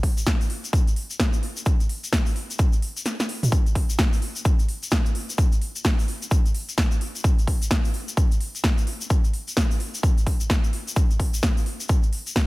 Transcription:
0.03 kick, open hi-hat
0.17 closed hi-hat, shaker
0.26 kick, snare, closed hi-hat, shaker
0.41 open hi-hat, shaker
0.50 open hi-hat
0.64 closed hi-hat, shaker
0.73 kick, closed hi-hat, shaker
0.87 closed hi-hat, shaker
0.96 open hi-hat
1.10 closed hi-hat, shaker
1.20 kick, snare, closed hi-hat, shaker
1.33 closed hi-hat, shaker
1.43 open hi-hat
1.57 closed hi-hat, shaker
1.66 kick, closed hi-hat, shaker
1.80 closed hi-hat, shaker
1.89 open hi-hat
2.04 closed hi-hat, shaker
2.13 kick, snare, closed hi-hat, shaker
2.26 open hi-hat, shaker
2.36 open hi-hat
2.50 closed hi-hat, shaker
2.59 kick, closed hi-hat, shaker
2.72 closed hi-hat, shaker
2.82 open hi-hat
2.97 closed hi-hat, shaker
3.05 snare, closed hi-hat, shaker
3.20 snare, closed hi-hat, shaker
3.29 open hi-hat
3.43 closed hi-hat, mid tom, shaker
3.52 kick, closed hi-hat
3.66 closed hi-hat, shaker
3.75 kick, open hi-hat
3.90 closed hi-hat, shaker
3.99 kick, snare, closed hi-hat, shaker
4.13 open hi-hat, shaker
4.22 open hi-hat
4.36 closed hi-hat, shaker
4.45 kick, closed hi-hat, shaker
4.59 closed hi-hat, shaker
4.69 open hi-hat
4.83 closed hi-hat, shaker
4.91 kick, snare, closed hi-hat, shaker
5.06 closed hi-hat, shaker
5.15 open hi-hat
5.29 closed hi-hat, shaker
5.38 kick, closed hi-hat, shaker
5.52 closed hi-hat, shaker
5.62 open hi-hat
5.76 closed hi-hat, shaker
5.84 kick, snare, closed hi-hat, shaker
5.99 open hi-hat, shaker
6.08 open hi-hat
6.22 closed hi-hat, shaker
6.31 kick, closed hi-hat, shaker
6.46 closed hi-hat, shaker
6.55 open hi-hat
6.69 closed hi-hat, shaker
6.78 kick, snare, closed hi-hat, shaker
6.91 closed hi-hat, shaker
7.01 open hi-hat
7.15 closed hi-hat, shaker
7.24 kick, closed hi-hat, shaker
7.39 closed hi-hat, shaker
7.47 kick, open hi-hat
7.62 closed hi-hat, shaker
7.71 kick, snare, closed hi-hat
7.84 open hi-hat, shaker
7.94 open hi-hat
8.08 closed hi-hat, shaker
8.17 kick, closed hi-hat, shaker
8.32 closed hi-hat, shaker
8.41 open hi-hat
8.55 closed hi-hat, shaker
8.64 kick, snare, closed hi-hat
8.78 closed hi-hat, shaker
8.87 open hi-hat
9.01 closed hi-hat, shaker
9.10 kick, closed hi-hat, shaker
9.24 closed hi-hat, shaker
9.34 open hi-hat
9.48 closed hi-hat, shaker
9.57 kick, snare, closed hi-hat, shaker
9.71 open hi-hat, shaker
9.80 open hi-hat
9.94 closed hi-hat, shaker
10.03 kick, closed hi-hat, shaker
10.18 closed hi-hat, shaker
10.27 kick, open hi-hat
10.40 closed hi-hat, shaker
10.50 kick, snare, closed hi-hat, shaker
10.64 closed hi-hat, shaker
10.73 open hi-hat
10.87 closed hi-hat, shaker
10.96 kick, closed hi-hat, shaker
11.11 closed hi-hat, shaker
11.20 kick, open hi-hat
11.34 closed hi-hat, shaker
11.43 kick, snare, closed hi-hat, shaker
11.57 open hi-hat, shaker
11.66 open hi-hat
11.80 closed hi-hat, shaker
11.89 kick, closed hi-hat, shaker
12.03 closed hi-hat, shaker
12.13 open hi-hat
12.27 closed hi-hat, shaker
12.36 kick, snare, closed hi-hat

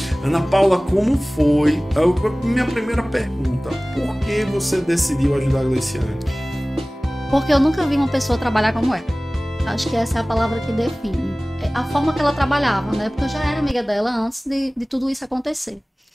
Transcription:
Already playing: G3 C4 E4 G4 C5
0.11 C2 C3 E3 G3 C4 E4 G4 B4 C5, kick, closed hi-hat
0.36 C2 G3 C4 E4 A4 C5, closed hi-hat
0.62 C3 E3 G3 C4 E4 G4 B4 C5, snare, closed hi-hat
0.88 C2 G3 C4 E4 F4 A4 C5, kick, closed hi-hat
1.13 C2 G3 C4 E4 G4 C5, kick, closed hi-hat
1.39 C2 G4 B4, kick, closed hi-hat
1.64 G1 C3 E3 G3 C4 E4 A4 C5, snare, closed hi-hat
1.90 B1 G3 C4 E4 G4 C5, kick, closed hi-hat
2.16 C2 C3 E3 G3 C4 E4 G4 B4 C5, kick, closed hi-hat
2.42 C2 G3 C4 E4 A4 C5, closed hi-hat
2.67 C3 E3 G3 C4 E4 G4 B4 C5, snare, closed hi-hat
2.93 C2 G3 C4 E4 F4 A4 C5, kick, closed hi-hat
3.18 C2 G3 C4 E4 C5, closed hi-hat
3.44 C2 E4 G4, kick, closed hi-hat
3.70 G1 C3 E3 G3 C4 E4 C5 F5, snare, closed hi-hat
3.95 B1 G3 C4 E4 C5 E5, closed hi-hat
4.21 C2 C3 E3 G3 C4 E4 G4 C5 E5, kick, crash, tambourine
4.47 C2 D5, closed hi-hat, tambourine
4.59 F4 A4
4.72 G3 C4 E4 C5, snare, closed hi-hat, tambourine
4.98 C2 G3 C4 E4 G4 B4 C5, kick, closed hi-hat, tambourine
5.24 C2 G4 C5, kick, closed hi-hat, tambourine
5.50 C2 G3 C4 E4 A4 C5, kick, closed hi-hat, tambourine
5.75 G1 G3 C4 E4 G4 B4 C5, snare, closed hi-hat, tambourine
6.01 B1 F4 A4, kick, closed hi-hat
6.26 C2 C3 E3 G3 C4 E4 G4 C5 E5, kick, closed hi-hat, tambourine
6.52 C2 C4 E4, closed hi-hat, tambourine
6.77 G3 C4 E4 G4 C5, snare, closed hi-hat, tambourine
7.03 C2 G3 C4 E4 G4 B4 C5 G5, kick, closed hi-hat, tambourine
7.29 C2 G4 C5, closed hi-hat, tambourine
7.54 C2 G3 C4 E4 C5, kick, closed hi-hat, tambourine
7.80 G1 G3 C4 E4 G4 B4 C5 F5, snare, closed hi-hat, tambourine
8.06 G1 A4 C5 E5, closed hi-hat
8.31 F1 F3 A3 C4 E4 G4 C5 E5, kick, closed hi-hat, tambourine
8.56 F1 D5, closed hi-hat, tambourine
8.70 F4 A4
8.82 A3 C4 E4 C5, snare, closed hi-hat, tambourine
9.08 F1 C4 E4 G4 B4 C5 E5, kick, closed hi-hat, tambourine
9.34 F1 A4 C5, kick, closed hi-hat, tambourine
9.59 F1 C4 E4 A4 C5, kick, closed hi-hat, tambourine
9.84 E1 A3 C4 E4 F4 B4 C5, snare, closed hi-hat, tambourine
10.11 G1 F4 A4, kick, closed hi-hat, tambourine
10.35 F1 F3 A3 C4 E4 G4 C5 F5, kick, closed hi-hat, tambourine
10.62 F1 D4 F4, closed hi-hat, tambourine
10.87 A3 C4 E4 C5, snare, closed hi-hat, tambourine
11.12 F1 C4 E4 C5 E5, kick, closed hi-hat, tambourine
11.39 F1 C4 F4, closed hi-hat, tambourine
11.64 F1 C4 E4 C5 G5, kick, closed hi-hat, tambourine
11.89 E1 A3 C4 E4 G4 C5, snare, tambourine
12.03 snare
12.16 B1 D4 F4 A5, snare, tambourine
12.28 snare
12.41 C2 C3 E3 G3 C4 E4 G4 C5 G5, kick, tambourine, crash
12.67 C2, closed hi-hat, tambourine
12.79 F4 A4
12.91 G3 C4 E4 C5, snare, closed hi-hat, tambourine
13.16 C2 G3 C4 E4 G4 B4 C5 G5, kick, closed hi-hat, tambourine
13.43 C2 G4 C5, kick, closed hi-hat, tambourine

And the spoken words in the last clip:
Ana Paula, como foi? Minha primeira pergunta: por que você decidiu ajudar a Gleiciane? Porque eu nunca vi uma pessoa trabalhar como ela. Acho que essa é a palavra que define. É a forma que ela trabalhava, né? Porque eu já era amiga dela antes de, de tudo isso acontecer.